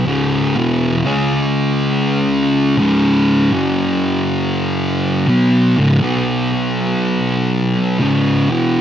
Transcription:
0.06 C#2 G#2 C#3
0.56 E2 B2 E3
1.05 C#3 G#3 C#4
2.78 C#2 G#2 C#3
3.52 F#2 C#3 F#3
5.28 B2 F#3 B3
5.77 C#2 G#2
6.02 B2 F#3 B3
8.00 C#2 G#2 C#3
8.49 E2 B2 E3

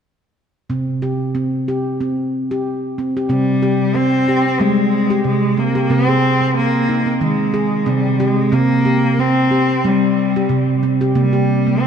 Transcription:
0.70 C3 C4
1.02 G4
1.35 C4
1.68 G4
2.01 C4
2.51 G4
2.98 C4
3.17 G4
3.29 C3 G3 C4
3.62 G4
3.95 C4
4.28 G4
4.60 G3 G#3 C4
5.10 G4
5.24 C3 G#3
5.57 A#3 C4
5.75 G4
5.90 C3 C4
6.09 G#4
6.41 C4
6.56 A#3
6.89 D#4
7.06 C4
7.21 D#3 G#3
7.54 G#4
7.86 C3 G3 C4
8.20 G#3 G4
8.52 C3 A#3 C4
8.85 G4
9.19 C4
9.51 G4
9.84 G3 C4
10.36 G4
10.49 C3
10.83 C4
11.01 G4
11.15 C3 G3 A#3
11.33 G4
11.67 A#3
11.81 C4

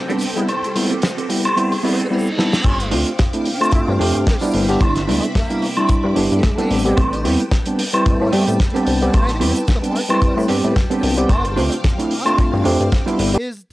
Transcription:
Already playing: C4 A4 G5 B5, riser
0.09 G3 B3 C4 D4 G4 A4 B4, closed hi-hat
0.21 open hi-hat
0.36 G3 B3 C4 E4, closed hi-hat
0.49 closed hi-hat, high woodblock
0.64 closed hi-hat
0.75 G3 B3 C4 E4, open hi-hat
0.90 C4 G4 A4 B4, closed hi-hat
1.02 snare, closed hi-hat
1.17 C4 G4 A4 B4, closed hi-hat
1.29 G3 B3 C4 E4, open hi-hat
1.45 closed hi-hat, high woodblock
1.56 G3 B3 C4 E4, muted clean electric guitar stroke, closed hi-hat, reverse cymbal
1.71 muted clean electric guitar stroke, open hi-hat
1.83 G3 B3 C4 E4 G4 A4 B4 D5, open hi-hat
1.99 closed hi-hat
2.10 G3 B3 C4 E4 C5
2.38 G3 B3 C4 E4 A5, snare
2.53 snare
2.64 G1 C4 F5 G5 D6, kick, closed hi-hat, crash, high woodblock
2.80 closed hi-hat
2.91 D2 A3 C4 D4 F4 G4 C5, open hi-hat
3.07 closed hi-hat
3.19 muted clean electric guitar stroke, kick, snare, closed hi-hat
3.33 A3 C4 D4 E4, closed hi-hat
3.45 muted clean electric guitar stroke, open hi-hat
3.61 A3 C4 D4 F4, closed hi-hat, high woodblock
3.73 G2, kick, closed hi-hat
3.87 G2, muted clean electric guitar stroke
3.99 F2 A3 C4 D4 F4 G4 C5, open hi-hat
4.15 G2, closed hi-hat
4.27 kick, snare, closed hi-hat
4.41 G3 B3 D4 E4 F4 G4 D5, closed hi-hat
4.53 G1 D4 E4 B4 C5 E5 B5 D6, open hi-hat
4.69 G3 B3 D4 G4, closed hi-hat
4.81 G1, kick, closed hi-hat, high woodblock
4.96 snare, closed hi-hat
5.07 D2 G3 B3 D4 E4 B4 D5, open hi-hat
5.23 closed hi-hat
5.35 muted clean electric guitar stroke, kick, snare, closed hi-hat
5.50 G3 B3 D4 E4, closed hi-hat
5.62 muted clean electric guitar stroke, open hi-hat
5.77 G3 D4 E4, closed hi-hat, high woodblock
5.89 kick, closed hi-hat
6.04 G2, muted clean electric guitar stroke
6.16 G1 G3 B3 D4 E4 G4 B4 C5, open hi-hat
6.32 G2, closed hi-hat
6.43 kick, snare, closed hi-hat
6.58 G3 B3 C4 D4 E4 B4 C5, closed hi-hat
6.70 A1 C4 G4 A4 B4 G5 A5, open hi-hat
6.85 G3 B3 C4 G4, closed hi-hat
6.97 A1, kick, closed hi-hat, high woodblock
7.13 closed hi-hat
7.24 E2 G3 B3 C4 E4 G4 A4 B4, open hi-hat
7.40 closed hi-hat
7.51 muted clean electric guitar stroke, kick, snare, closed hi-hat
7.65 G3 B3 C4 D4, closed hi-hat
7.78 muted clean electric guitar stroke, open hi-hat
7.93 G3 C4 E4 B4, closed hi-hat, high woodblock
8.06 A2, kick, closed hi-hat
8.20 A2, muted clean electric guitar stroke
8.32 G2 G3 B3 C4 G4 A4 B4, open hi-hat
8.48 A2, closed hi-hat
8.60 kick, snare, closed hi-hat
8.74 G3 B3 C4 D4 G4 A4 B4, closed hi-hat
8.87 C2, open hi-hat
9.01 G3 B3 C4 G4, muted clean electric guitar stroke, closed hi-hat
9.14 A1, kick, closed hi-hat, high woodblock
9.29 snare, closed hi-hat
9.40 E2 G3 B3 C4 E4 G4 A4 B4, open hi-hat
9.56 closed hi-hat
9.67 muted clean electric guitar stroke, kick, snare, closed hi-hat
9.82 G3 B3 C4 D4, closed hi-hat
9.94 muted clean electric guitar stroke, open hi-hat
10.09 G3 C4 E4 B4, closed hi-hat, high woodblock
10.22 kick, closed hi-hat
10.36 A2, muted clean electric guitar stroke
10.48 G2 G3 B3 C4 G4 A4 B4, open hi-hat
10.64 A2, closed hi-hat
10.76 kick, snare, closed hi-hat
10.90 G3 B3 C4 D4 G4 A4 B4, closed hi-hat
11.03 C2, open hi-hat
11.17 G3 B3 C4 G4, muted clean electric guitar stroke, closed hi-hat
11.29 G1 C4 F5 D6, kick, closed hi-hat, high woodblock
11.45 closed hi-hat
11.56 D2 A3 C4 D4 F4 G4 C5, open hi-hat
11.72 closed hi-hat
11.83 muted clean electric guitar stroke, kick, snare, closed hi-hat
11.98 A3 C4 D4 E4, closed hi-hat
12.10 muted clean electric guitar stroke, open hi-hat
12.25 A3 C4 D4 F4, closed hi-hat, high woodblock
12.38 G2, kick, closed hi-hat
12.52 G2, muted clean electric guitar stroke
12.64 F2 A3 C4 D4 F4 G4 C5, open hi-hat
12.80 G2, closed hi-hat
12.92 kick, snare, closed hi-hat
13.06 G3 B3 D4 E4 F4 G4 C5, closed hi-hat
13.18 G1 D4 E4 B4 C5 E5 B5, open hi-hat
13.34 G3 B3 D4 G4, closed hi-hat

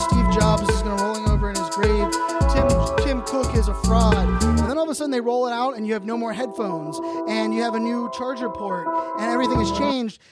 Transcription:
Already playing: G4 C5
0.00 E4, shaker
0.12 B1 E4, kick, shaker
0.28 A4
0.40 A1 E4, frame drum, shaker
0.57 shaker
0.69 kick, cross-stick, shaker
0.97 B4, shaker
1.14 shaker
1.26 F#1, kick, shaker
1.55 E4, shaker
1.72 shaker
1.83 A4, kick, cross-stick, shaker
2.00 E4
2.12 B4, shaker
2.28 E4, shaker
2.40 C#4, kick, shaker
2.57 G4, frame drum
2.69 A1 C#4, frame drum, shaker
2.86 shaker
2.98 kick, cross-stick, shaker
3.26 A4, shaker
3.43 frame drum, shaker
3.55 kick, shaker
3.83 B1 G4, shaker
4.00 shaker
4.12 G4, kick, cross-stick, shaker
4.29 G4
4.41 D#2 A4, shaker
4.57 D#4, shaker
4.69 E4
4.86 G4
4.98 E4, closed hi-hat, shaker
5.27 shaker
5.55 B4, closed hi-hat, shaker
5.72 shaker
5.84 shaker
6.12 E4, closed hi-hat, shaker
6.29 shaker
6.41 G4, shaker
6.57 E4
6.69 B4, closed hi-hat, shaker
6.86 E4, shaker
6.98 E4, shaker
7.14 B4
7.26 E4, closed hi-hat, shaker
7.43 shaker
7.55 shaker
7.84 C5, closed hi-hat, shaker
8.01 shaker
8.13 shaker
8.41 E4, closed hi-hat, shaker
8.58 shaker
8.69 B4, shaker
8.86 E4
8.98 C5, closed hi-hat, shaker
9.14 E4, shaker
9.26 E4, riser, shaker
9.43 A4
9.55 E4, closed hi-hat, frame drum, shaker
9.72 shaker
9.84 shaker

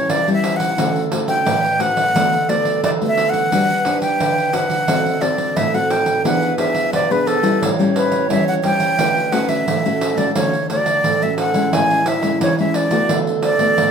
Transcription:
Already playing: G3 C#4 E4 B4 C#5
0.10 E3 D5, pandeiro
0.28 G3 C#4 E4, pandeiro
0.33 E5
0.44 pandeiro
0.56 F#5, pandeiro
0.78 D3 A3 C#4 F#4 A4, pandeiro
0.96 pandeiro
1.12 A3 C#4 F#4, pandeiro
1.28 G5, pandeiro
1.46 A2 B4, pandeiro
1.64 pandeiro
1.79 A3 C#4 F#4 F#5, pandeiro
1.97 pandeiro
2.15 D3 A3 B3 F#4 A4, pandeiro
2.33 pandeiro
2.49 A3 B3 F#4 D5, pandeiro
2.65 pandeiro
2.83 D3 D5, pandeiro
3.01 A3 B3 F#4, pandeiro
3.07 E5
3.18 pandeiro
3.30 F#5, pandeiro
3.51 G3 D4 F#4 B4, pandeiro
3.69 pandeiro
3.85 D4 B4, pandeiro
4.02 G5, pandeiro
4.20 D3, pandeiro
4.38 pandeiro
4.53 D4 F#4 B4 F#5, pandeiro
4.70 pandeiro
4.88 D3 C4 F#4 A4, pandeiro
5.06 pandeiro
5.21 C4 F#4 A4 D5, pandeiro
5.38 pandeiro
5.57 A2 E5, pandeiro
5.74 C4 F#4 A4 F#5, pandeiro
5.90 G5, pandeiro
6.06 pandeiro
6.24 E3 B3 D4 G#4 B4 F#5, pandeiro
6.42 pandeiro
6.58 B3 D4 G#4 E5, pandeiro
6.75 pandeiro
6.93 B2 B4 D5, pandeiro
7.10 B3 D4 G#4 B4, pandeiro
7.27 A4, pandeiro
7.43 G3 C#4 E4, pandeiro
7.62 A2 C#5, pandeiro
7.79 G3 C#4 E4, pandeiro
7.96 B4, pandeiro
8.12 pandeiro
8.30 E3 G3 C#4 E4 E5, pandeiro
8.48 F#5, pandeiro
8.64 G3 C#4 E4 G5, pandeiro
8.80 pandeiro
8.99 D3 A3 C#4 F#4 B4, pandeiro
9.17 pandeiro
9.32 A3 C#4 F#4 F#5, pandeiro
9.49 E5, pandeiro
9.68 A2 A4, pandeiro
9.85 A3 C#4 F#4, pandeiro
10.01 pandeiro
10.17 A3 C#4 F#4 D5, pandeiro
10.35 D3 A3 C#4 F#4 C#5, pandeiro
10.53 pandeiro
10.70 A3 F#4 D5, pandeiro
10.86 pandeiro
11.04 A2 A4, pandeiro
11.22 A3 C#4 F#4 E5, pandeiro
11.38 F#5, pandeiro
11.54 G#3 C#4 E4, pandeiro
11.73 A2 E4 G#5, pandeiro
11.90 pandeiro
12.06 E5, pandeiro
12.22 G#3 C#4 E4, pandeiro
12.41 E3 C#5, pandeiro
12.59 G#3 C#4 E4 E5, pandeiro
12.74 D5, pandeiro
12.91 A3 B3 F#4, pandeiro
13.09 D3 A4, pandeiro
13.27 pandeiro
13.43 D5, pandeiro
13.59 A3 B3 F#4, pandeiro
13.78 A2, pandeiro

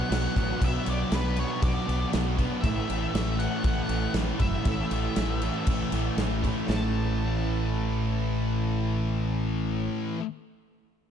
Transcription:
Already playing: B2 F#3 B3 D4 F#4 F#5
0.09 B1 B2 F#3 B3 D4, snare, crash
0.13 F#4
0.34 A1 B2 F#3 B3 D4 F#4, kick, crash
0.40 B3
0.60 B1 B2 F#3 B3 D4 F#4, kick, crash
0.65 E5
0.85 B1 B2 F#3 B3 D4 F#4, crash
0.90 D5
1.11 B1 B2 F#3 B3 D4 F#4 B4, snare, crash
1.36 B2 F#3 B3 D4 F#4 C#5, crash
1.62 B1 B2 F#3 B3 D4 F#4 D5, kick, crash
1.86 B1 B2 F#3 B3 D4 F#4, crash
1.91 B3
2.11 B1 B2 F#3 B3 D4 F#4, snare, crash
2.37 B2 F#3 D4 F#4, kick, crash
2.41 B3
2.61 A1 A2 E3 A3 C#4 E5, kick, crash
2.66 E4
2.87 A1 A2 E3 A3 C#4 E4, crash
3.14 A1 A2 E3 A3 C#4 E4, snare, crash
3.38 A2 E3 A3 C#4 E4 F#5, crash
3.63 A1 A2 E3 A3 C#4 E4 F#5, kick, crash
3.88 A1 A2 E3 A3 C#4 E4, crash
4.13 A1 A2 E3 A3 C#4 E4, snare, crash
4.39 F#1 A2 E3 A3 C#4 E4 E5, kick, crash
4.63 A1 A2 E3 A3 C#4 E4, kick, crash
4.90 A1 A2 E3 A3 C#4 E4, crash
4.95 A3
5.16 A1 A2 E3 A3 C#4 E4, snare, crash
5.40 A2 E3 A3 C#4 E4, crash
5.66 A1 A2 E3 A3 C#4 E4, kick, crash
5.92 A1 A2 E3 A3 C#4 E4, crash
6.17 A1 A2 E3 A3 C#4, snare, crash
6.21 E4
6.42 A2 E3 A3 C#4 E4, kick, crash
6.67 A1 A2 E3 A3 C#4 A5, snare
6.71 E4

